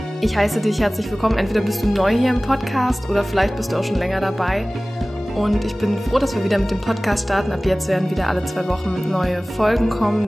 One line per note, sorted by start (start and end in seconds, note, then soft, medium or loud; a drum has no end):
0.00 0.19 D#3 medium
0.00 1.26 D#3 medium
0.00 0.16 C#4 medium
0.00 1.27 D#4 medium
0.00 0.13 F#4 medium
0.00 1.27 F#4 medium
0.00 0.12 A#4 medium
0.00 1.28 C#5 medium
0.00 1.27 F#5 medium
0.14 muted clean electric guitar stroke soft
0.25 0.46 D#2 medium
0.25 muted clean electric guitar stroke soft
0.25 kick medium
0.25 closed hi-hat soft
0.40 muted clean electric guitar stroke soft
0.51 0.80 D#3 medium
0.51 0.69 C#4 medium
0.51 0.67 F#4 loud
0.51 0.66 A#4 loud
0.51 open hi-hat medium
0.67 muted clean electric guitar stroke medium
0.78 0.99 F#2 loud
0.78 muted clean electric guitar stroke soft
0.78 kick loud
0.78 snare loud
0.78 closed hi-hat medium
0.94 muted clean electric guitar stroke medium
1.04 1.25 G1 medium
1.04 1.21 C#4 medium
1.04 1.20 F#4 medium
1.04 1.18 A#4 loud
1.04 open hi-hat medium
1.20 1.31 C#4 soft
1.20 1.31 F#4 medium
1.20 1.30 A#4 medium
1.29 1.52 G#1 medium
1.29 3.37 G#3 medium
1.29 1.48 B3 medium
1.29 3.38 F4 medium
1.29 2.86 G#4 medium
1.29 3.38 A#4 medium
1.29 3.39 B4 medium
1.29 2.86 G#5 loud
1.29 kick loud
1.29 closed hi-hat medium
1.33 1.46 F4 medium
1.33 1.45 A#4 loud
1.46 muted clean electric guitar stroke soft
1.57 1.79 G#2 medium
1.57 1.71 B3 medium
1.57 1.72 F4 medium
1.57 1.71 A#4 medium
1.57 open hi-hat medium
1.72 1.84 B3 soft
1.72 1.84 F4 medium
1.72 1.83 A#4 medium
1.83 2.12 G#1 loud
1.83 kick loud
1.83 snare loud
1.83 closed hi-hat medium
2.00 muted clean electric guitar stroke soft
2.09 2.38 G#2 medium
2.09 2.27 B3 medium
2.09 2.25 F4 medium
2.09 2.24 A#4 medium
2.09 open hi-hat medium
2.25 muted clean electric guitar stroke soft
2.36 2.57 G#1 medium
2.36 muted clean electric guitar stroke medium
2.36 kick medium
2.36 closed hi-hat medium
2.51 muted clean electric guitar stroke soft
2.62 2.83 G#2 loud
2.62 2.80 B3 medium
2.62 2.77 F4 loud
2.62 2.76 A#4 medium
2.62 open hi-hat medium
2.77 muted clean electric guitar stroke soft
2.89 3.15 B1 loud
2.89 3.41 A#4 medium
2.89 3.41 A#5 medium
2.89 muted clean electric guitar stroke medium
2.89 kick loud
2.89 snare loud
2.89 closed hi-hat medium
3.04 muted clean electric guitar stroke medium
3.15 3.36 A1 medium
3.15 3.30 B3 medium
3.15 3.30 F4 medium
3.15 3.29 A#4 medium
3.15 open hi-hat medium
3.30 3.41 B3 soft
3.30 3.41 F4 medium
3.30 3.41 A#4 medium
3.42 3.63 A#1 medium
3.42 4.98 A#3 medium
3.42 3.59 C#4 medium
3.42 4.98 F4 medium
3.42 3.56 G#4 medium
3.42 4.46 G#4 medium
3.42 4.99 G#4 medium
3.42 3.55 A#4 medium
3.42 3.51 C5 medium
3.42 4.46 G#5 medium
3.42 kick loud
3.42 closed hi-hat medium
3.51 5.02 C#5 medium
3.56 muted clean electric guitar stroke soft
3.68 3.89 A#2 loud
3.68 3.82 C#4 medium
3.68 3.83 G#4 medium
3.68 3.82 A#4 medium
3.68 open hi-hat medium
3.83 3.95 C#4 medium
3.83 3.94 G#4 medium
3.83 3.94 A#4 medium
3.95 4.16 A#1 loud
3.95 kick loud
3.95 snare loud
3.95 closed hi-hat medium
4.10 muted clean electric guitar stroke soft
4.21 4.42 A#2 medium
4.21 4.38 C#4 medium
4.21 4.36 G#4 medium
4.21 4.35 A#4 medium
4.21 open hi-hat medium
4.37 muted clean electric guitar stroke medium
4.47 4.69 A#1 loud
4.47 5.51 F4 medium
4.47 5.51 F5 medium
4.47 muted clean electric guitar stroke soft
4.47 kick medium
4.47 closed hi-hat medium
4.63 muted clean electric guitar stroke soft
4.74 5.03 A#2 loud
4.74 4.91 C#4 medium
4.74 4.90 G#4 medium
4.74 4.89 A#4 medium
4.74 open hi-hat medium
4.90 muted clean electric guitar stroke soft
5.01 5.22 C#2 medium
5.01 5.54 A#3 soft
5.01 5.52 F4 soft
5.01 5.55 G#4 soft
5.01 5.09 D5 soft
5.01 muted clean electric guitar stroke soft
5.01 kick medium
5.01 snare loud
5.01 closed hi-hat medium
5.09 5.58 D#5 medium
5.17 muted clean electric guitar stroke soft
5.26 5.48 G1 medium
5.26 5.44 C#4 medium
5.26 5.43 G#4 medium
5.26 open hi-hat medium
5.30 5.43 A#4 medium
5.44 5.54 C#4 soft
5.44 5.54 G#4 medium
5.44 5.54 A#4 medium
5.53 5.74 G#1 medium
5.53 7.09 G#3 medium
5.53 5.71 B3 medium
5.53 7.09 F4 medium
5.53 5.69 F4 medium
5.53 7.08 A#4 medium
5.53 7.09 A#4 medium
5.53 5.68 A#4 medium
5.53 7.10 B4 medium
5.53 7.09 A#5 medium
5.53 kick loud
5.53 closed hi-hat medium
5.69 muted clean electric guitar stroke soft
5.79 6.01 G#2 loud
5.79 5.94 B3 medium
5.79 5.94 F4 medium
5.79 5.93 A#4 medium
5.79 open hi-hat medium
5.94 6.06 B3 soft
5.94 6.06 F4 soft
5.94 6.05 A#4 medium
6.06 6.27 G#1 loud
6.06 kick medium
6.06 snare loud
6.06 closed hi-hat medium
6.21 muted clean electric guitar stroke soft
6.32 6.54 G#2 medium
6.32 6.49 B3 medium
6.32 6.47 F4 loud
6.32 6.47 A#4 medium
6.32 open hi-hat medium
6.48 muted clean electric guitar stroke soft
6.58 6.80 G#1 loud
6.58 muted clean electric guitar stroke soft
6.58 kick medium
6.58 closed hi-hat medium
6.74 muted clean electric guitar stroke soft
6.85 7.07 G#2 medium
6.85 7.03 B3 medium
6.85 7.02 F4 loud
6.85 7.00 A#4 loud
6.85 open hi-hat medium
7.01 muted clean electric guitar stroke soft
7.11 7.33 B1 loud
7.11 7.64 G#3 soft
7.11 7.64 F4 soft
7.11 7.64 G#4 medium
7.11 7.65 A#4 soft
7.11 7.65 B4 medium
7.11 7.64 G#5 medium
7.11 muted clean electric guitar stroke soft
7.11 kick loud
7.11 snare loud
7.11 closed hi-hat medium
7.28 muted clean electric guitar stroke soft
7.37 7.59 D2 medium
7.37 7.54 B3 medium
7.37 7.53 F4 medium
7.37 7.53 A#4 loud
7.37 open hi-hat medium
7.54 7.65 B3 medium
7.54 7.65 F4 medium
7.54 7.64 A#4 medium
7.64 7.85 D#2 medium
7.64 9.72 D#3 medium
7.64 7.82 C#4 medium
7.64 9.72 D#4 medium
7.64 9.72 F#4 medium
7.64 7.79 F#4 loud
7.64 9.73 F#4 medium
7.64 7.78 A#4 loud
7.64 9.73 C#5 medium
7.64 9.72 F#5 medium
7.64 kick loud
7.64 closed hi-hat medium
7.79 muted clean electric guitar stroke soft
7.91 8.12 D#3 medium
7.91 8.05 C#4 medium
7.91 8.05 F#4 medium
7.91 8.05 A#4 medium
7.91 open hi-hat medium
8.06 8.18 C#4 medium
8.06 8.17 F#4 medium
8.06 8.17 A#4 medium
8.17 8.46 D#2 medium
8.17 kick loud
8.17 snare medium
8.17 closed hi-hat medium
8.33 muted clean electric guitar stroke soft
8.43 8.65 D#3 medium
8.43 8.61 C#4 loud
8.43 8.58 F#4 medium
8.43 8.57 A#4 loud
8.43 open hi-hat medium
8.58 muted clean electric guitar stroke soft
8.70 8.91 D#2 medium
8.70 muted clean electric guitar stroke medium
8.70 kick medium
8.70 closed hi-hat medium
8.85 muted clean electric guitar stroke medium
8.96 9.25 D#3 medium
8.96 9.13 C#4 loud
8.96 9.11 F#4 medium
8.96 9.10 A#4 loud
8.96 open hi-hat medium
9.11 muted clean electric guitar stroke soft
9.23 9.44 F#2 loud
9.23 muted clean electric guitar stroke soft
9.23 kick loud
9.23 snare loud
9.23 closed hi-hat medium
9.37 muted clean electric guitar stroke soft
9.48 9.71 G1 medium
9.48 9.63 C#4 medium
9.48 9.63 F#4 medium
9.48 9.62 A#4 loud
9.48 open hi-hat medium
9.63 9.75 C#4 soft
9.63 9.75 F#4 medium
9.63 9.75 A#4 medium
9.74 9.97 G#1 medium
9.74 10.25 G#3 medium
9.74 9.97 B3 medium
9.74 10.25 F4 medium
9.74 9.91 F4 medium
9.74 10.25 A#4 medium
9.74 9.90 A#4 loud
9.74 10.25 B4 medium
9.74 10.25 F5 medium
9.74 kick loud
9.74 closed hi-hat medium
9.91 muted clean electric guitar stroke soft
10.03 10.23 G#2 loud
10.03 10.17 B3 medium
10.03 10.17 F4 medium
10.03 10.16 A#4 medium
10.03 open hi-hat medium
10.17 10.25 B3 soft
10.17 10.25 F4 medium
10.17 10.25 A#4 medium